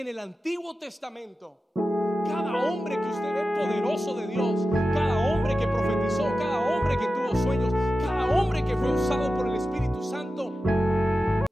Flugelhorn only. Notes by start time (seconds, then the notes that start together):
1.78 G#4
2.53 B4
2.89 A4
3.13 G#4
4.74 A4
5.43 C5
5.49 C#5
6.23 B4
7.28 G#4
7.34 A4
7.71 A4
8.08 F#4
8.44 F#4
10.68 A4
11.41 C#5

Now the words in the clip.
en el Antiguo Testamento, cada hombre que usted ve poderoso de Dios, cada hombre que profetizó, cada hombre que tuvo sueños, cada hombre que fue usado por el Espíritu Santo,